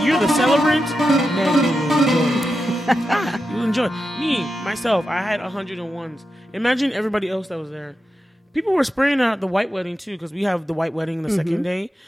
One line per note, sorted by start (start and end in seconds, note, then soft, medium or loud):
0.00 0.69 A#2 medium
0.00 1.13 F3 medium
0.00 0.24 A#3 medium
0.00 0.11 D4 loud
0.00 0.18 A#4 soft
0.11 0.20 F4 medium
0.21 1.60 A#3 medium
0.21 0.28 D#4 loud
0.28 0.37 D4 loud
0.37 0.46 F4 loud
0.46 0.54 D#4 loud
0.56 0.64 D4 loud
0.64 0.72 F4 medium
0.69 3.40 A#2 medium
0.74 0.81 A#4 soft
0.82 0.89 A#4 soft
0.91 1.07 A#4 soft
0.99 1.08 D4 loud
1.09 1.18 C4 loud
1.14 2.07 F3 medium
1.18 1.26 A#3 medium
1.27 1.35 A#4 soft
1.36 1.52 A#4 soft
1.45 1.54 D4 loud
1.53 1.61 C4 medium
1.60 2.51 A#3 medium
1.60 1.70 A#3 medium
1.72 1.79 A#4 soft
1.80 1.96 A#4 soft
1.90 1.98 D4 loud
1.98 2.06 C4 medium
2.06 3.86 F3 medium
2.06 5.98 A#3 medium
2.51 2.96 A#3 medium
2.96 4.30 A#3 medium
3.41 10.56 A#2 medium
3.86 10.86 F3 medium
4.30 10.20 A#3 medium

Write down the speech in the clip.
you're the celebrant, man, you will enjoy. ah, you will enjoy. Me, myself, I had 101s. Imagine everybody else that was there. People were spraying out the white wedding too, because we have the white wedding the second day